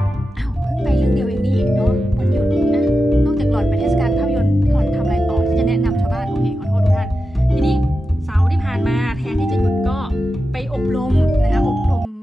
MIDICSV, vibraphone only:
0, 0, Header, 1, 2, 480
1, 0, Start_track
1, 0, Key_signature, 0, "major"
1, 0, Tempo, 248963
1, 276, Time_signature, 4, 2, 24, 8
1, 23234, End_track
2, 0, Start_track
2, 0, Title_t, "Vibraphone"
2, 0, Program_c, 0, 11
2, 1080, Note_on_c, 0, 77, 81
2, 1253, Note_off_c, 0, 77, 0
2, 1283, Note_on_c, 0, 76, 80
2, 1487, Note_on_c, 0, 64, 70
2, 1502, Note_on_c, 0, 57, 65
2, 1514, Note_on_c, 0, 62, 64
2, 1521, Note_on_c, 0, 67, 81
2, 1535, Note_off_c, 0, 76, 0
2, 1566, Note_on_c, 0, 74, 78
2, 1736, Note_off_c, 0, 74, 0
2, 1772, Note_on_c, 0, 72, 79
2, 1952, Note_on_c, 0, 55, 81
2, 1956, Note_off_c, 0, 64, 0
2, 1964, Note_off_c, 0, 57, 0
2, 1970, Note_off_c, 0, 62, 0
2, 1972, Note_on_c, 0, 60, 70
2, 1973, Note_off_c, 0, 67, 0
2, 1976, Note_on_c, 0, 65, 70
2, 1983, Note_on_c, 0, 69, 82
2, 2020, Note_off_c, 0, 72, 0
2, 2027, Note_on_c, 0, 71, 80
2, 2155, Note_off_c, 0, 55, 0
2, 2165, Note_off_c, 0, 60, 0
2, 2167, Note_off_c, 0, 65, 0
2, 2171, Note_off_c, 0, 69, 0
2, 2207, Note_off_c, 0, 71, 0
2, 2255, Note_on_c, 0, 69, 70
2, 2502, Note_off_c, 0, 69, 0
2, 2530, Note_on_c, 0, 71, 85
2, 2699, Note_off_c, 0, 71, 0
2, 2782, Note_on_c, 0, 72, 78
2, 2918, Note_on_c, 0, 55, 77
2, 2929, Note_on_c, 0, 60, 68
2, 2947, Note_on_c, 0, 65, 68
2, 2957, Note_on_c, 0, 69, 83
2, 3007, Note_off_c, 0, 72, 0
2, 3055, Note_on_c, 0, 74, 84
2, 3119, Note_off_c, 0, 55, 0
2, 3124, Note_off_c, 0, 60, 0
2, 3134, Note_off_c, 0, 65, 0
2, 3138, Note_off_c, 0, 69, 0
2, 3203, Note_off_c, 0, 74, 0
2, 3220, Note_on_c, 0, 75, 93
2, 3398, Note_on_c, 0, 55, 77
2, 3417, Note_on_c, 0, 60, 67
2, 3429, Note_on_c, 0, 65, 70
2, 3436, Note_on_c, 0, 69, 85
2, 3465, Note_off_c, 0, 75, 0
2, 3488, Note_on_c, 0, 72, 89
2, 3594, Note_off_c, 0, 72, 0
2, 3599, Note_off_c, 0, 55, 0
2, 3609, Note_off_c, 0, 60, 0
2, 3615, Note_off_c, 0, 65, 0
2, 3618, Note_off_c, 0, 69, 0
2, 4226, Note_on_c, 0, 72, 76
2, 4234, Note_on_c, 0, 60, 62
2, 4236, Note_on_c, 0, 65, 63
2, 4238, Note_on_c, 0, 67, 63
2, 4449, Note_off_c, 0, 67, 0
2, 4449, Note_off_c, 0, 72, 0
2, 4454, Note_off_c, 0, 60, 0
2, 4454, Note_off_c, 0, 65, 0
2, 4467, Note_on_c, 0, 74, 91
2, 4472, Note_on_c, 0, 67, 73
2, 4474, Note_on_c, 0, 70, 73
2, 4476, Note_on_c, 0, 62, 74
2, 4832, Note_on_c, 0, 64, 99
2, 4833, Note_off_c, 0, 62, 0
2, 4852, Note_on_c, 0, 57, 85
2, 4854, Note_off_c, 0, 67, 0
2, 4856, Note_on_c, 0, 62, 85
2, 4877, Note_on_c, 0, 67, 98
2, 4885, Note_off_c, 0, 74, 0
2, 4889, Note_off_c, 0, 70, 0
2, 4944, Note_off_c, 0, 64, 0
2, 4944, Note_on_c, 0, 64, 77
2, 4947, Note_on_c, 0, 76, 97
2, 5047, Note_off_c, 0, 57, 0
2, 5049, Note_off_c, 0, 62, 0
2, 5060, Note_off_c, 0, 67, 0
2, 5108, Note_off_c, 0, 64, 0
2, 5110, Note_off_c, 0, 76, 0
2, 5148, Note_on_c, 0, 62, 63
2, 5150, Note_on_c, 0, 74, 76
2, 5151, Note_on_c, 0, 70, 59
2, 5152, Note_on_c, 0, 67, 62
2, 5390, Note_off_c, 0, 62, 0
2, 5392, Note_off_c, 0, 67, 0
2, 5392, Note_off_c, 0, 70, 0
2, 5392, Note_off_c, 0, 74, 0
2, 5447, Note_on_c, 0, 67, 72
2, 5448, Note_on_c, 0, 70, 69
2, 5458, Note_on_c, 0, 74, 89
2, 5461, Note_on_c, 0, 62, 71
2, 6012, Note_on_c, 0, 64, 69
2, 6016, Note_off_c, 0, 62, 0
2, 6017, Note_on_c, 0, 57, 63
2, 6020, Note_off_c, 0, 67, 0
2, 6039, Note_on_c, 0, 62, 65
2, 6041, Note_off_c, 0, 70, 0
2, 6043, Note_on_c, 0, 67, 75
2, 6046, Note_off_c, 0, 74, 0
2, 6282, Note_off_c, 0, 64, 0
2, 6285, Note_off_c, 0, 57, 0
2, 6295, Note_off_c, 0, 62, 0
2, 6297, Note_off_c, 0, 67, 0
2, 6585, Note_on_c, 0, 74, 75
2, 6595, Note_on_c, 0, 62, 61
2, 6603, Note_on_c, 0, 69, 66
2, 6603, Note_on_c, 0, 71, 62
2, 6830, Note_off_c, 0, 74, 0
2, 6835, Note_off_c, 0, 62, 0
2, 6839, Note_off_c, 0, 69, 0
2, 6839, Note_off_c, 0, 71, 0
2, 6882, Note_on_c, 0, 71, 71
2, 6884, Note_on_c, 0, 64, 72
2, 6887, Note_on_c, 0, 76, 92
2, 6889, Note_on_c, 0, 68, 71
2, 7291, Note_on_c, 0, 53, 82
2, 7291, Note_on_c, 0, 56, 67
2, 7294, Note_off_c, 0, 71, 0
2, 7295, Note_off_c, 0, 64, 0
2, 7296, Note_off_c, 0, 76, 0
2, 7297, Note_off_c, 0, 68, 0
2, 7321, Note_on_c, 0, 59, 69
2, 7321, Note_on_c, 0, 64, 88
2, 7329, Note_on_c, 0, 65, 84
2, 7329, Note_on_c, 0, 74, 81
2, 7331, Note_on_c, 0, 71, 84
2, 7336, Note_on_c, 0, 77, 98
2, 7468, Note_off_c, 0, 53, 0
2, 7468, Note_off_c, 0, 56, 0
2, 7482, Note_off_c, 0, 59, 0
2, 7483, Note_off_c, 0, 64, 0
2, 7501, Note_off_c, 0, 65, 0
2, 7501, Note_off_c, 0, 74, 0
2, 7502, Note_off_c, 0, 71, 0
2, 7505, Note_off_c, 0, 77, 0
2, 7564, Note_on_c, 0, 64, 59
2, 7569, Note_on_c, 0, 76, 79
2, 7574, Note_on_c, 0, 68, 58
2, 7578, Note_on_c, 0, 71, 60
2, 7799, Note_off_c, 0, 64, 0
2, 7802, Note_off_c, 0, 76, 0
2, 7804, Note_off_c, 0, 68, 0
2, 7806, Note_off_c, 0, 71, 0
2, 7828, Note_on_c, 0, 64, 74
2, 7835, Note_on_c, 0, 76, 91
2, 7840, Note_on_c, 0, 72, 72
2, 7855, Note_on_c, 0, 71, 68
2, 7948, Note_on_c, 0, 62, 59
2, 7954, Note_on_c, 0, 55, 52
2, 7956, Note_off_c, 0, 64, 0
2, 7966, Note_on_c, 0, 60, 54
2, 7980, Note_on_c, 0, 64, 65
2, 8210, Note_off_c, 0, 62, 0
2, 8213, Note_off_c, 0, 55, 0
2, 8219, Note_off_c, 0, 60, 0
2, 8226, Note_off_c, 0, 64, 0
2, 8418, Note_on_c, 0, 62, 72
2, 8432, Note_on_c, 0, 55, 61
2, 8434, Note_off_c, 0, 76, 0
2, 8437, Note_off_c, 0, 72, 0
2, 8442, Note_on_c, 0, 60, 66
2, 8444, Note_off_c, 0, 62, 0
2, 8444, Note_on_c, 0, 62, 73
2, 8445, Note_off_c, 0, 71, 0
2, 8692, Note_off_c, 0, 55, 0
2, 8697, Note_off_c, 0, 60, 0
2, 8698, Note_off_c, 0, 62, 0
2, 8994, Note_on_c, 0, 74, 79
2, 9018, Note_on_c, 0, 62, 62
2, 9234, Note_off_c, 0, 74, 0
2, 9246, Note_off_c, 0, 62, 0
2, 9265, Note_on_c, 0, 76, 89
2, 9278, Note_on_c, 0, 71, 68
2, 9288, Note_on_c, 0, 72, 71
2, 9292, Note_on_c, 0, 64, 68
2, 9684, Note_off_c, 0, 76, 0
2, 9691, Note_off_c, 0, 71, 0
2, 9696, Note_off_c, 0, 72, 0
2, 9699, Note_off_c, 0, 64, 0
2, 9736, Note_on_c, 0, 77, 98
2, 9751, Note_on_c, 0, 65, 80
2, 9904, Note_off_c, 0, 77, 0
2, 9912, Note_off_c, 0, 65, 0
2, 9967, Note_on_c, 0, 69, 71
2, 9967, Note_on_c, 0, 72, 66
2, 9974, Note_on_c, 0, 64, 68
2, 9979, Note_on_c, 0, 76, 81
2, 10186, Note_off_c, 0, 64, 0
2, 10186, Note_off_c, 0, 69, 0
2, 10197, Note_off_c, 0, 76, 0
2, 10200, Note_off_c, 0, 72, 0
2, 10209, Note_on_c, 0, 69, 73
2, 10210, Note_on_c, 0, 64, 76
2, 10221, Note_on_c, 0, 76, 97
2, 10227, Note_on_c, 0, 72, 71
2, 10613, Note_on_c, 0, 53, 85
2, 10629, Note_on_c, 0, 57, 80
2, 10631, Note_off_c, 0, 64, 0
2, 10641, Note_on_c, 0, 59, 79
2, 10654, Note_on_c, 0, 64, 92
2, 10820, Note_off_c, 0, 69, 0
2, 10826, Note_off_c, 0, 76, 0
2, 10829, Note_off_c, 0, 72, 0
2, 11267, Note_off_c, 0, 53, 0
2, 11276, Note_off_c, 0, 57, 0
2, 11281, Note_off_c, 0, 59, 0
2, 11288, Note_off_c, 0, 64, 0
2, 11385, Note_on_c, 0, 77, 78
2, 11628, Note_off_c, 0, 77, 0
2, 11638, Note_on_c, 0, 74, 69
2, 11814, Note_off_c, 0, 74, 0
2, 11851, Note_on_c, 0, 79, 100
2, 12072, Note_on_c, 0, 57, 65
2, 12072, Note_on_c, 0, 64, 77
2, 12091, Note_on_c, 0, 62, 68
2, 12098, Note_on_c, 0, 67, 79
2, 12100, Note_off_c, 0, 79, 0
2, 12256, Note_off_c, 0, 57, 0
2, 12256, Note_off_c, 0, 64, 0
2, 12266, Note_off_c, 0, 62, 0
2, 12270, Note_off_c, 0, 67, 0
2, 12808, Note_on_c, 0, 76, 88
2, 13059, Note_off_c, 0, 76, 0
2, 13064, Note_on_c, 0, 75, 89
2, 13246, Note_off_c, 0, 75, 0
2, 13303, Note_on_c, 0, 79, 96
2, 13546, Note_off_c, 0, 79, 0
2, 14230, Note_on_c, 0, 76, 79
2, 14444, Note_on_c, 0, 64, 82
2, 14457, Note_on_c, 0, 57, 73
2, 14473, Note_on_c, 0, 62, 73
2, 14486, Note_on_c, 0, 67, 91
2, 14489, Note_off_c, 0, 76, 0
2, 14501, Note_on_c, 0, 72, 72
2, 14641, Note_off_c, 0, 64, 0
2, 14647, Note_off_c, 0, 57, 0
2, 14655, Note_off_c, 0, 62, 0
2, 14662, Note_off_c, 0, 67, 0
2, 14684, Note_off_c, 0, 72, 0
2, 14688, Note_on_c, 0, 79, 100
2, 14854, Note_off_c, 0, 79, 0
2, 16175, Note_on_c, 0, 79, 89
2, 16595, Note_off_c, 0, 79, 0
2, 16649, Note_on_c, 0, 76, 64
2, 16838, Note_on_c, 0, 57, 69
2, 16838, Note_on_c, 0, 64, 78
2, 16860, Note_on_c, 0, 62, 69
2, 16865, Note_on_c, 0, 67, 84
2, 17037, Note_off_c, 0, 57, 0
2, 17037, Note_off_c, 0, 64, 0
2, 17048, Note_off_c, 0, 62, 0
2, 17050, Note_off_c, 0, 67, 0
2, 17072, Note_off_c, 0, 76, 0
2, 17802, Note_on_c, 0, 53, 75
2, 17806, Note_on_c, 0, 58, 69
2, 17822, Note_on_c, 0, 63, 70
2, 17831, Note_on_c, 0, 67, 82
2, 17999, Note_off_c, 0, 53, 0
2, 18001, Note_off_c, 0, 58, 0
2, 18009, Note_off_c, 0, 63, 0
2, 18013, Note_off_c, 0, 67, 0
2, 18092, Note_on_c, 0, 79, 103
2, 18278, Note_on_c, 0, 55, 76
2, 18290, Note_on_c, 0, 60, 74
2, 18306, Note_on_c, 0, 65, 70
2, 18319, Note_on_c, 0, 69, 90
2, 18513, Note_off_c, 0, 79, 0
2, 18587, Note_on_c, 0, 77, 78
2, 18937, Note_off_c, 0, 55, 0
2, 18943, Note_off_c, 0, 60, 0
2, 18951, Note_off_c, 0, 65, 0
2, 18957, Note_off_c, 0, 69, 0
2, 19001, Note_off_c, 0, 77, 0
2, 19472, Note_on_c, 0, 55, 70
2, 19489, Note_on_c, 0, 60, 65
2, 19496, Note_on_c, 0, 65, 63
2, 19514, Note_on_c, 0, 69, 74
2, 19728, Note_off_c, 0, 55, 0
2, 19736, Note_off_c, 0, 60, 0
2, 19740, Note_off_c, 0, 65, 0
2, 19749, Note_off_c, 0, 69, 0
2, 20700, Note_on_c, 0, 55, 86
2, 20706, Note_on_c, 0, 60, 81
2, 20723, Note_on_c, 0, 65, 80
2, 20742, Note_on_c, 0, 69, 93
2, 20887, Note_off_c, 0, 55, 0
2, 20890, Note_off_c, 0, 60, 0
2, 20899, Note_off_c, 0, 65, 0
2, 20908, Note_off_c, 0, 69, 0
2, 21378, Note_on_c, 0, 53, 65
2, 21388, Note_on_c, 0, 58, 66
2, 21406, Note_on_c, 0, 63, 59
2, 21413, Note_on_c, 0, 67, 76
2, 21499, Note_on_c, 0, 75, 87
2, 21640, Note_off_c, 0, 53, 0
2, 21645, Note_off_c, 0, 58, 0
2, 21654, Note_off_c, 0, 63, 0
2, 21658, Note_off_c, 0, 67, 0
2, 21722, Note_off_c, 0, 75, 0
2, 21755, Note_on_c, 0, 74, 93
2, 21909, Note_off_c, 0, 74, 0
2, 21968, Note_on_c, 0, 77, 89
2, 22128, Note_on_c, 0, 62, 79
2, 22140, Note_on_c, 0, 55, 73
2, 22144, Note_on_c, 0, 60, 76
2, 22166, Note_on_c, 0, 65, 91
2, 22195, Note_off_c, 0, 77, 0
2, 22238, Note_on_c, 0, 79, 98
2, 22320, Note_off_c, 0, 62, 0
2, 22326, Note_off_c, 0, 55, 0
2, 22328, Note_off_c, 0, 60, 0
2, 22339, Note_off_c, 0, 65, 0
2, 22391, Note_off_c, 0, 79, 0
2, 22448, Note_on_c, 0, 80, 108
2, 22676, Note_off_c, 0, 80, 0
2, 22694, Note_on_c, 0, 79, 93
2, 22858, Note_off_c, 0, 79, 0
2, 22952, Note_on_c, 0, 77, 87
2, 23167, Note_off_c, 0, 77, 0
2, 23174, Note_on_c, 0, 76, 87
2, 23234, Note_off_c, 0, 76, 0
2, 23234, End_track
0, 0, End_of_file